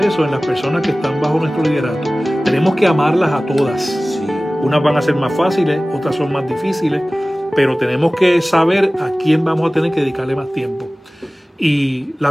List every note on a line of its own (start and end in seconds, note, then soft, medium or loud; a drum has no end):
0.00 3.24 D3 medium
0.00 3.24 A3 medium
0.00 3.24 C4 medium
0.00 3.24 E4 medium
0.00 0.40 A4 medium
0.00 6.47 F#5 medium
0.00 closed hi-hat medium
0.43 0.62 F#4 medium
0.43 closed hi-hat medium
0.63 1.02 G4 medium
0.63 closed hi-hat medium
0.84 snare loud
0.84 closed hi-hat medium
1.04 1.61 A4 medium
1.04 closed hi-hat medium
1.24 closed hi-hat medium
1.65 2.03 B4 loud
1.65 closed hi-hat medium
2.05 2.25 A4 medium
2.05 closed hi-hat medium
2.25 2.45 G4 medium
2.25 closed hi-hat medium
2.46 3.23 F#4 medium
2.46 snare loud
2.46 closed hi-hat medium
2.66 closed hi-hat medium
2.86 closed hi-hat medium
3.27 6.48 E3 medium
3.27 6.48 B3 medium
3.27 6.48 D4 medium
3.27 3.65 G4 medium
3.27 6.48 G4 medium
3.67 3.87 F#4 medium
3.88 4.26 G4 medium
4.28 4.85 A4 medium
4.90 5.28 B4 loud
5.30 5.49 A4 medium
5.50 6.07 G4 medium
6.10 6.30 F#4 medium
6.31 6.50 G4 medium
6.51 6.89 A4 medium
6.91 7.11 F#4 medium
7.12 7.50 G4 medium
7.52 8.10 A4 medium
8.13 8.51 B4 loud
8.54 8.73 A4 medium
8.74 8.93 G4 medium
8.94 9.71 F#4 medium
9.76 10.93 G4 medium